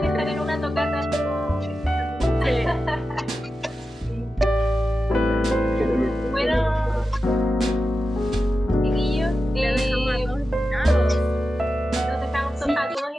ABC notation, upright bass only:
X:1
M:4/4
L:1/8
Q:"Swing" 1/4=56
K:G
V:1 name="Upright bass" clef=bass
E,,2- (3E,, F,, _E,, B,,,3 _B,,, | A,,,4 _A,,,3 _G,,, | G,,,4 D,,3 z |]